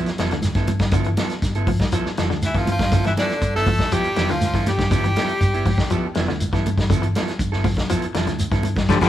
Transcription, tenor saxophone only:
2.46 2.59 E4 medium
2.58 2.69 F4 medium
2.71 3.04 F4 loud
3.07 3.12 E4 medium
3.18 3.53 D4 loud
3.56 3.94 A4 loud
3.93 4.32 G4 loud
4.31 4.67 F4 loud
4.68 6.13 G4 loud

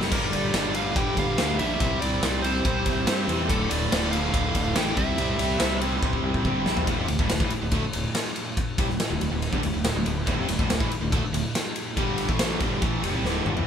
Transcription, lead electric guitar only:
0.12 0.34 A#4 loud
0.33 0.72 D5 medium
0.75 0.95 F5 medium
0.96 1.18 G5 loud
1.19 1.57 F5 loud
1.59 1.98 E5 medium
2.01 2.40 D5 medium
2.42 3.23 C5 medium
3.48 3.70 A4 medium
3.69 4.11 D5 medium
4.11 4.77 F5 loud
4.76 4.98 G5 loud
4.97 5.78 E5 medium

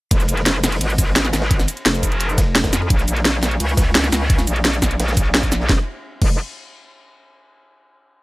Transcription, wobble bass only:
0.11 0.27 F1 loud
0.29 0.80 F1 loud
0.81 1.32 G#1 loud
1.33 1.67 G#1 loud
1.86 2.71 F1 loud
2.73 2.89 F2 loud
2.90 3.06 A#1 loud
3.08 3.59 A#1 loud
3.60 4.11 C#2 loud
4.12 4.46 C#2 loud
4.47 5.33 A#1 loud
5.34 5.68 A#1 loud
5.69 5.79 F1 loud
6.22 6.38 F1 medium

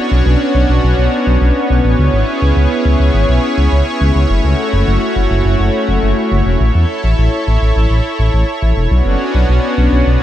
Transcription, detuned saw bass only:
0.12 0.22 B1 medium
0.26 0.36 B1 loud
0.55 0.65 B1 medium
0.69 0.79 B1 medium
0.84 0.94 B1 loud
0.98 1.08 B1 medium
1.27 1.37 B1 medium
1.41 1.51 B1 loud
1.70 1.80 B1 medium
1.85 1.95 A1 medium
1.99 2.09 C#2 loud
2.13 2.24 G#1 medium
2.42 2.52 C#2 medium
2.57 2.67 C#2 loud
2.85 2.96 C#2 medium
3.00 3.10 C#2 medium
3.14 3.25 G#1 loud
3.29 3.39 B1 medium
3.58 3.68 C#2 medium
3.72 3.82 C#2 loud
4.01 4.11 C#2 medium
4.15 4.26 C#2 medium
4.30 4.40 F#1 loud
4.44 4.54 C#2 medium
4.73 4.83 F#1 medium
4.88 4.98 F#1 loud
5.16 5.27 F#1 medium
5.31 5.41 F#1 medium
5.45 5.55 F#1 loud
5.60 5.70 F#1 medium
5.89 5.99 F#1 medium
6.03 6.13 F#1 loud
6.32 6.42 F#1 medium
6.46 6.56 E1 medium
6.61 6.71 A1 loud
6.75 6.85 E2 medium
7.04 7.14 A1 medium
7.18 7.28 A1 loud
7.47 7.57 A1 medium
7.62 7.72 A1 medium
7.76 7.86 A1 loud
7.90 8.01 A1 medium
8.19 8.29 A1 medium
8.34 8.44 A1 loud
8.63 8.73 A1 loud
8.77 8.87 E1 medium
8.91 9.01 B1 loud
9.06 9.16 F#1 medium
9.35 9.45 B1 medium
9.49 9.59 B1 loud
9.78 9.88 B1 medium
9.92 10.02 B1 medium
10.07 10.17 B1 loud

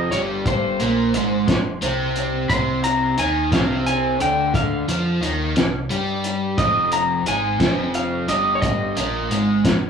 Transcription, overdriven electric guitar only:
0.00 0.11 F2 medium
0.00 0.11 F3 medium
0.12 0.79 G2 medium
0.12 0.79 G3 medium
0.80 1.13 A#2 medium
0.80 1.14 A#3 medium
1.14 1.47 G#2 medium
1.14 1.47 G#3 medium
1.48 1.75 F2 medium
1.81 2.48 C3 medium
1.81 2.49 C4 loud
2.49 3.17 C3 medium
2.49 3.17 C4 medium
3.18 3.51 D#3 medium
3.18 3.51 D#4 loud
3.52 4.20 C3 medium
3.52 4.21 C4 medium
4.20 4.87 D3 medium
4.20 4.87 D4 medium
4.88 5.21 F3 medium
4.88 5.22 F4 loud
5.22 5.55 D#3 medium
5.22 5.55 D#4 medium
5.57 5.84 C3 medium
5.90 6.57 G3 medium
5.90 6.57 G4 loud
6.58 7.25 F2 medium
6.58 7.25 F3 medium
7.26 7.59 G#2 medium
7.26 7.59 G#3 medium
7.60 8.27 F2 medium
7.60 8.27 F3 medium
8.28 8.95 G2 medium
8.28 8.96 G3 medium
8.96 9.29 A#2 medium
8.96 9.30 A#3 medium
9.30 9.63 G#2 medium
9.30 9.64 G#3 medium
9.65 9.89 F2 medium

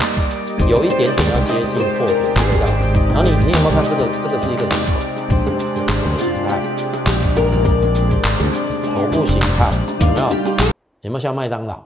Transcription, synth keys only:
0.00 0.61 A#3 medium
0.00 0.59 D#4 medium
0.00 0.60 G4 medium
0.00 0.61 D5 medium
0.00 0.61 D#5 medium
0.58 1.00 G#3 medium
0.58 1.01 D#4 medium
0.58 1.01 G4 medium
0.58 1.02 C5 loud
1.02 1.42 G#3 medium
1.02 1.44 D#4 medium
1.02 1.44 G4 medium
1.06 1.45 C5 medium
1.43 2.89 G#3 medium
1.43 2.91 D#4 medium
1.48 2.92 G4 medium
1.48 2.93 C5 medium
2.93 3.35 G#3 medium
2.93 3.36 D#4 medium
2.93 3.37 G4 medium
2.93 3.37 D#5 medium
3.39 3.77 G#3 medium
3.39 3.80 D#4 medium
3.39 3.80 G4 medium
3.39 3.81 C5 medium
3.78 5.25 G#3 medium
3.78 5.26 D#4 medium
3.84 5.27 G4 medium
3.84 5.29 D#5 medium
5.29 5.71 G#3 medium
5.29 5.72 D4 medium
5.29 5.72 G4 medium
5.29 5.73 C5 loud
5.74 6.13 G#3 medium
5.74 6.15 D4 medium
5.74 6.16 G4 medium
5.78 6.16 C5 medium
6.14 7.60 G#3 medium
6.14 7.61 D4 medium
6.19 7.63 G4 medium
6.19 7.64 C5 medium
7.63 8.06 G#3 medium
7.63 8.07 D4 medium
7.63 8.07 G4 medium
7.67 8.08 D5 medium
8.09 8.49 G#3 medium
8.09 8.50 D4 medium
8.09 8.51 G4 medium
8.09 8.51 C5 medium
8.52 9.08 G#3 medium
8.52 9.10 D4 medium
8.52 9.10 G4 medium
8.52 9.11 D5 medium
9.09 9.96 G#3 medium
9.09 9.97 D4 medium
9.14 9.98 G4 medium
9.14 10.00 C5 medium
9.98 10.41 G3 medium
9.98 10.42 D#4 medium
9.98 10.42 F4 medium
10.02 10.43 D5 loud
10.44 10.72 G3 medium
10.44 10.72 D#4 medium
10.44 10.72 F4 medium
10.48 10.72 D5 medium

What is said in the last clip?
有一点点要接近破底的味道，然后你你有没有看这个？这个是一个什么头？什么什什么形态？头部形态嘛？有没有？有没有像麦当劳？